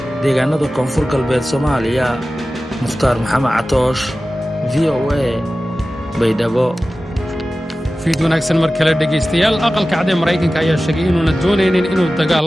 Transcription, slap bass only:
Already playing: A#1
0.63 D2
0.98 D#2
1.67 G2
2.02 D#2
2.71 G1
3.04 G#1
3.73 C2
4.08 G#1
4.76 A1
5.10 A#1
5.80 C#2
6.14 A#1
6.82 E1
7.17 F1
7.85 G#1
8.20 F1
8.89 D2
9.22 D#2
9.91 F2
10.25 D#2
10.93 E2
11.27 F2
11.95 F2
12.30 D#2

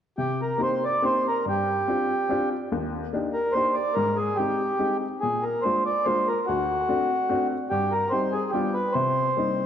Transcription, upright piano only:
0.18 C3
0.58 A#3 C4 D#4 G4
1.02 A#3 C4 D#4 G4
1.46 G2
1.88 C4 D4 F4 G4
2.29 C4 D4 F4 G4
2.72 D#2
3.13 A#3 D4 D#4 G4
3.55 A#3 D4 D#4 G4
3.96 G#2
4.38 G#3 C4 D#4 G4
4.79 G#3 C4 D#4 G4
5.23 A#2
5.64 G#3 A#3 D4 F4
6.06 G#3 A#3 D4 F4
6.49 D2
6.88 A3 C4 D4 F#4
7.29 A3 C4 D4 F#4
7.71 G2
8.11 G3 C4 D#4 G4
8.53 G3 B3 D4 F4
8.95 C3
9.37 G3 A#3 C4 D#4

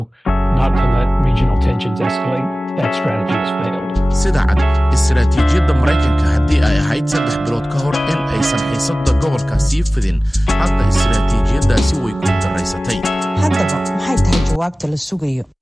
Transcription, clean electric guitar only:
0.26 F#3 C#4 G#4 A4 E5
0.73 F#3 C#4 G#4
0.78 A4 E5
2.01 F#3 C#4 G#4
2.05 A4 E5
2.82 F#3 C#4 G#4 A4 E5
3.29 F#3 C#4 G#4
3.33 A4 E5
4.57 F#3 C#4 G#4
4.61 A4 E5
5.37 D3 D4 F4 C5 E5
5.85 D3 D4 F4
5.89 C5 E5
7.12 D3 D4 F4
7.16 C5 E5
7.93 C#3 C#4 E4 B4 D#5
8.40 C#3 C#4 E4
8.44 B4 D#5
10.48 F#3 C#4 G#4 A4 E5
10.95 F#3 C#4 G#4
10.99 A4 E5
12.23 F#3 C#4 G#4
12.27 A4 E5
13.03 F#3 C#4 G#4 A4 E5
13.51 F#3 C#4 G#4
13.55 A4 E5

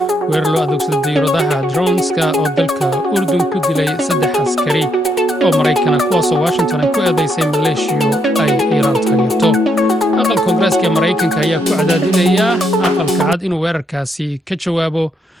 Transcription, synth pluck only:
0.09 G#4
0.21 F#4
0.33 F#4
0.45 G#4
0.56 F#4
0.68 F#4
0.80 F#4
0.92 G#4
1.04 F#5
1.16 C#4
1.27 C#5
1.39 F#4
1.51 G#4
1.63 F#4
1.74 F#4
1.87 G#4
1.98 F#4
2.10 F#4
2.22 F#4
2.34 G#4
2.45 F#5
2.57 C#4
2.69 C#5
2.81 F#4
2.92 G#4
3.05 F#4
3.16 F#5
3.28 C#4
3.40 F#4
3.52 G#4
3.63 C#5
3.75 C#4
3.87 F#5
3.99 C#4
4.11 C#5
4.23 F#4
4.34 G#4
4.46 F#4
4.58 D5
4.70 A4
4.81 F#4
4.94 F#4
5.05 F#4
5.17 A4
5.29 F#5
5.41 C#4
5.52 C#5
5.64 F#4
5.76 G#4
5.88 F#4
6.00 D5
6.12 A4
6.23 F#4
6.35 F#4
6.47 F#4
6.59 A4
6.70 F#5
6.83 C#4
6.94 C#5
7.06 F#4
7.18 G#4
7.30 F#4
7.41 D5
7.53 A4
7.65 F#4
7.77 F#4
7.88 F#4
8.01 A4
8.12 F#5
8.24 C#4
8.36 C#5
8.48 F#4
8.59 G#4
8.71 F#4
8.83 C#5
8.95 A4
9.07 F#4
9.19 F#4
9.30 F#4
9.42 A4
9.54 F#5
9.66 C#4
9.77 C#5
9.90 F#4
10.01 G#4
10.13 F#4
10.25 C#5
10.37 A4
10.48 F#4
10.60 F#4
10.72 F#4
10.84 A4
10.96 C#5
11.08 G#4
11.19 F#5
11.31 F#5
11.43 F#4
11.55 F#4
11.66 F#4
11.79 A4
11.90 F#5
12.02 C#4
12.14 C#5
12.26 F#4
12.37 G#4
12.49 F#4
12.61 C#5
12.73 A4
12.84 F#4
12.97 F#4
13.08 F#4
13.20 A4

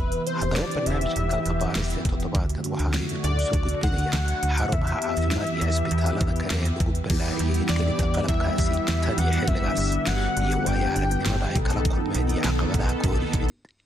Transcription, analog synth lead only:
Already playing: B4
0.27 C5
0.57 D5
0.86 E5
3.24 D5
3.84 F#5
4.13 F#5
4.73 E5
7.69 D5
8.29 E5
9.18 F#5
9.48 E5
10.07 F#5
10.67 G5

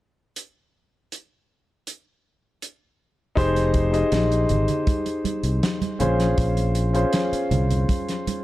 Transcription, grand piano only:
3.35 D#4 G4 G#4 C5
3.91 D#4 G4 G#4 D#5
5.99 C#4 F4 G#4 C5
6.93 C#4 F4 G#4 C5

